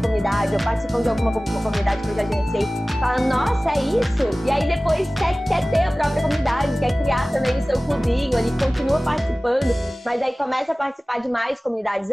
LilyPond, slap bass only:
\new Staff \with { instrumentName = "Slap bass" } { \clef bass \time 4/4 \key e \dorian \tempo 4 = 105 r16 a,,16 a,,4 a,,16 a,,8. a,,4 a,,8~ | a,,16 a,,16 a,,4 a,,16 a,,8. a,,4 a,,8~ | a,,16 g,,16 g,,4 g,,16 g,,8. g,,4 g,,8~ | g,,16 e,,16 e,,4 e,,16 e,,8. e,,4 e,,8 |
e,16 r8 e,8 r2 r8. | }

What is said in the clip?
comunidade, ou participam de alguma comunidade que eu já gerenciei, fala, nossa, é isso? E aí depois quer, quer ter a própria comunidade, quer criar também o seu clubinho ali, continua participando, mas aí começa a participar de mais comunidades.